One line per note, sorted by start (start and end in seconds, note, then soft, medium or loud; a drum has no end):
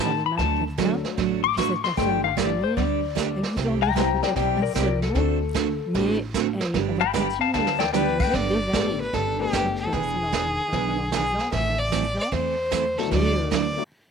0.00 0.23 A2 medium
0.00 0.11 E3 medium
0.00 0.11 A3 medium
0.00 0.11 C#4 medium
0.00 0.11 G4 medium
0.00 0.25 A5 loud
0.26 0.37 B5 medium
0.38 1.02 D2 medium
0.38 0.61 D3 medium
0.38 0.61 F#3 medium
0.38 0.61 A3 medium
0.38 0.61 D4 medium
0.38 0.61 F#4 medium
0.38 0.63 A5 loud
0.38 brush sweep medium
0.38 kick soft
0.38 snare medium
0.78 0.90 D3 medium
0.78 0.90 F#3 medium
0.78 1.39 F#3 medium
0.78 0.90 A3 medium
0.78 1.39 A3 medium
0.78 0.90 D4 medium
0.78 1.39 D4 medium
0.78 0.90 F#4 medium
0.78 1.39 F#4 medium
0.78 1.40 A4 medium
0.78 kick soft
0.78 snare medium
0.78 hi-hat pedal medium
1.05 snare soft
1.17 1.82 A1 medium
1.17 1.40 D3 medium
1.17 1.40 F#3 medium
1.17 1.40 A3 medium
1.17 1.40 D4 medium
1.17 1.40 F#4 medium
1.17 brush sweep medium
1.17 kick soft
1.17 snare soft
1.44 1.57 D6 medium
1.57 1.69 D3 medium
1.57 1.69 F#3 medium
1.57 1.69 A3 medium
1.57 1.70 D4 medium
1.57 1.70 F#4 medium
1.57 1.84 C#6 loud
1.57 kick soft
1.57 snare medium
1.57 hi-hat pedal medium
1.84 1.97 C6 medium
1.84 snare soft
1.97 2.61 G1 medium
1.97 2.19 G3 medium
1.97 2.21 G3 medium
1.97 2.20 A3 medium
1.97 2.21 A3 medium
1.97 2.20 D4 medium
1.97 2.21 D4 medium
1.97 2.20 G4 medium
1.97 2.21 G4 medium
1.97 2.22 A4 medium
1.97 2.23 G5 loud
1.97 brush sweep soft
1.97 kick soft
1.97 snare soft
2.24 2.37 F5 loud
2.37 2.49 G3 medium
2.37 2.49 A3 medium
2.37 2.49 D4 medium
2.37 2.49 G4 medium
2.37 2.63 D5 loud
2.37 kick soft
2.37 snare medium
2.37 hi-hat pedal medium
2.64 2.77 C5 medium
2.77 3.41 D2 medium
2.77 2.99 G3 medium
2.77 2.99 A3 medium
2.77 2.99 D4 medium
2.77 3.00 G4 medium
2.77 3.54 D5 loud
2.77 brush sweep soft
2.77 kick soft
2.77 snare soft
3.15 3.28 G3 medium
3.15 3.28 A3 medium
3.15 3.28 D4 medium
3.15 3.28 G4 medium
3.15 kick soft
3.15 snare medium
3.15 hi-hat pedal medium
3.43 snare soft
3.56 4.20 C2 medium
3.56 3.79 C3 medium
3.56 3.79 G3 medium
3.56 3.79 C4 medium
3.56 3.79 E4 medium
3.56 3.79 G4 medium
3.56 brush sweep medium
3.56 kick soft
3.56 snare soft
3.82 3.94 G5 medium
3.82 3.95 A#5 loud
3.95 4.08 C3 medium
3.95 4.08 G3 medium
3.95 4.57 G3 medium
3.95 4.08 C4 medium
3.95 4.57 C4 medium
3.95 4.08 E4 medium
3.95 4.57 E4 medium
3.95 4.08 G4 medium
3.95 4.57 G4 medium
3.95 4.57 C5 medium
3.95 4.20 G5 medium
3.95 4.21 A#5 loud
3.95 kick soft
3.95 snare medium
3.95 hi-hat pedal medium
4.23 4.35 D5 medium
4.23 4.35 G5 medium
4.23 snare soft
4.36 4.70 B1 medium
4.36 4.58 C3 medium
4.36 4.58 G3 medium
4.36 4.58 C4 medium
4.36 4.59 E4 medium
4.36 4.59 G4 medium
4.36 4.61 D5 medium
4.36 4.62 G5 medium
4.36 brush sweep medium
4.36 kick soft
4.36 snare soft
4.62 4.74 A#4 medium
4.62 4.74 D5 medium
4.75 5.10 C2 medium
4.75 4.87 C3 medium
4.75 4.87 G3 medium
4.75 4.88 C4 medium
4.75 4.88 E4 medium
4.75 4.88 G4 medium
4.75 5.00 A#4 medium
4.75 5.01 D5 loud
4.75 kick soft
4.75 snare medium
4.75 hi-hat pedal medium
5.02 6.18 A4 loud
5.02 snare soft
5.15 5.79 D2 medium
5.15 5.37 D3 medium
5.15 5.39 A3 medium
5.15 5.38 A3 medium
5.15 5.39 C4 medium
5.15 5.38 C4 medium
5.15 5.39 D4 medium
5.15 5.39 F#4 medium
5.15 5.38 F#4 medium
5.15 5.38 A4 medium
5.15 5.39 A4 medium
5.15 brush sweep medium
5.15 kick soft
5.15 snare soft
5.54 5.67 D3 medium
5.54 5.67 A3 medium
5.54 5.67 C4 medium
5.54 5.67 F#4 medium
5.54 5.67 A4 medium
5.54 kick soft
5.54 snare medium
5.54 hi-hat pedal medium
5.94 6.59 A1 medium
5.94 6.17 D3 medium
5.94 6.17 A3 medium
5.94 6.17 C4 medium
5.94 6.17 F#4 medium
5.94 6.17 A4 medium
5.94 brush sweep soft
5.94 kick soft
5.94 snare soft
6.34 6.47 D3 medium
6.34 6.47 A3 medium
6.34 6.47 C4 medium
6.34 6.47 F#4 medium
6.34 6.47 A4 medium
6.34 kick soft
6.34 snare medium
6.34 hi-hat pedal medium
6.61 snare medium
6.74 7.38 G1 medium
6.74 6.97 D3 medium
6.74 6.97 G3 medium
6.74 6.97 B3 medium
6.74 6.97 D4 medium
6.74 6.97 G4 medium
6.74 brush sweep soft
6.74 kick soft
6.74 snare soft
7.01 7.12 G5 medium
7.01 7.13 B5 medium
7.13 7.26 D3 medium
7.13 7.26 G3 medium
7.13 7.26 B3 medium
7.13 7.26 D4 medium
7.13 7.26 G4 medium
7.13 7.38 G5 medium
7.13 7.40 B5 medium
7.13 kick soft
7.13 snare medium
7.13 hi-hat pedal medium
7.41 7.52 F5 medium
7.41 7.53 A5 medium
7.53 8.18 D2 medium
7.53 7.76 D3 medium
7.53 7.76 G3 medium
7.53 7.77 B3 medium
7.53 7.77 D4 medium
7.53 7.77 G4 medium
7.53 7.78 F5 medium
7.53 7.80 A5 medium
7.53 snare soft
7.67 snare medium
7.79 7.91 D5 medium
7.79 7.92 G5 loud
7.79 snare medium
7.93 8.06 D3 medium
7.93 8.34 G3 medium
7.93 8.06 G3 medium
7.93 8.06 B3 medium
7.93 8.34 B3 medium
7.93 8.06 D4 medium
7.93 8.34 D4 medium
7.93 8.06 G4 medium
7.93 8.34 G4 medium
7.93 8.35 B4 loud
7.93 8.34 B4 medium
7.93 8.18 D5 medium
7.93 8.19 G5 loud
7.93 snare medium
7.93 hi-hat pedal medium
8.20 8.33 G5 loud
8.20 kick medium
8.20 crash medium
8.33 8.66 G1 medium
8.33 8.56 G3 medium
8.33 8.56 B3 medium
8.33 8.56 D4 medium
8.33 8.57 A4 medium
8.33 9.00 D5 medium
8.33 brush sweep medium
8.33 kick soft
8.33 snare soft
8.73 9.07 A1 medium
8.73 8.85 G3 medium
8.73 8.97 A3 medium
8.73 8.86 B3 medium
8.73 8.97 B3 medium
8.73 8.85 D4 medium
8.73 8.97 D4 medium
8.73 8.98 G4 medium
8.73 8.86 A4 medium
8.73 8.98 A4 medium
8.73 kick soft
8.73 snare medium
8.73 hi-hat pedal medium
9.00 9.15 B4 medium
9.13 9.47 G1 medium
9.13 9.36 G3 medium
9.13 9.36 B3 medium
9.13 9.36 D4 medium
9.13 9.40 A4 medium
9.13 9.36 A4 medium
9.13 brush sweep soft
9.13 kick soft
9.13 snare soft
9.39 9.90 A3 medium
9.39 9.90 B3 medium
9.39 9.90 D4 medium
9.39 9.77 G4 loud
9.39 9.91 G4 medium
9.39 9.91 B4 medium
9.53 9.87 F#1 medium
9.53 9.65 G3 medium
9.53 9.65 B3 medium
9.53 9.65 D4 medium
9.53 9.65 A4 medium
9.53 kick soft
9.53 snare medium
9.53 hi-hat pedal medium
9.80 9.94 A4 medium
9.93 10.57 E1 medium
9.93 10.15 E3 medium
9.93 10.16 B3 medium
9.93 10.16 D4 medium
9.93 11.12 G#4 loud
9.93 10.16 G#4 medium
9.93 brush sweep soft
9.93 kick soft
9.93 snare soft
10.32 10.44 E3 medium
10.32 10.45 B3 medium
10.32 10.45 D4 medium
10.32 10.45 G#4 medium
10.32 kick soft
10.32 snare medium
10.32 hi-hat pedal medium
10.73 11.37 B1 medium
10.73 10.95 E3 medium
10.73 10.96 B3 medium
10.73 10.96 D4 medium
10.73 10.96 G#4 medium
10.73 brush sweep soft
10.73 kick soft
10.73 snare soft
11.12 11.25 E3 medium
11.12 11.25 B3 medium
11.12 11.25 D4 medium
11.12 11.50 G#4 medium
11.12 11.25 G#4 medium
11.12 kick soft
11.12 snare medium
11.12 hi-hat pedal medium
11.39 snare soft
11.52 12.16 A1 medium
11.52 11.75 E3 medium
11.52 11.75 A3 medium
11.52 11.75 C4 medium
11.52 11.75 E4 medium
11.52 11.75 A4 medium
11.52 11.80 E5 loud
11.52 brush sweep soft
11.52 kick soft
11.52 snare soft
11.78 12.18 D5 loud
11.92 12.04 E3 medium
11.92 12.04 A3 medium
11.92 12.04 C4 medium
11.92 12.04 E4 medium
11.92 12.05 A4 medium
11.92 kick soft
11.92 snare medium
11.92 hi-hat pedal medium
12.18 12.31 D5 loud
12.32 12.96 E2 medium
12.32 12.54 E3 medium
12.32 12.54 A3 medium
12.32 12.55 C4 medium
12.32 12.55 E4 medium
12.32 12.55 A4 medium
12.32 12.99 C5 medium
12.32 brush sweep soft
12.32 kick soft
12.32 snare soft
12.71 12.83 E3 medium
12.71 12.84 A3 medium
12.71 12.84 C4 medium
12.71 12.84 E4 medium
12.71 12.84 A4 medium
12.71 kick soft
12.71 snare medium
12.71 hi-hat pedal medium
12.98 13.49 F#3 medium
12.98 13.49 A3 medium
12.98 13.49 D4 medium
12.98 13.50 E4 medium
12.98 13.50 F#4 medium
12.98 13.11 A4 medium
12.98 snare soft
13.11 13.76 D2 medium
13.11 13.34 D3 medium
13.11 13.34 F#3 medium
13.11 13.34 A3 medium
13.11 13.34 E4 medium
13.11 13.35 F#4 medium
13.11 13.49 D5 loud
13.11 brush sweep soft
13.11 kick soft
13.11 snare soft
13.51 13.63 D3 medium
13.51 13.63 F#3 medium
13.51 13.64 A3 medium
13.51 13.64 E4 medium
13.51 13.64 F#4 medium
13.51 13.85 D5 loud
13.51 kick soft
13.51 snare medium
13.51 hi-hat pedal soft
13.77 13.85 F#3 medium
13.77 13.85 A3 medium
13.77 13.85 D4 medium
13.77 13.85 E4 medium
13.77 13.85 F#4 medium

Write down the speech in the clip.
dans les mains de quelqu'un, et puis cette personne va revenir, elle vous en dira peut-être un seul mot, mais elle, on va continuer, ça peut durer des années. Il se trouve que je suis restée dans une librairie pendant dix ans, pendant dix ans, j'ai... Euh,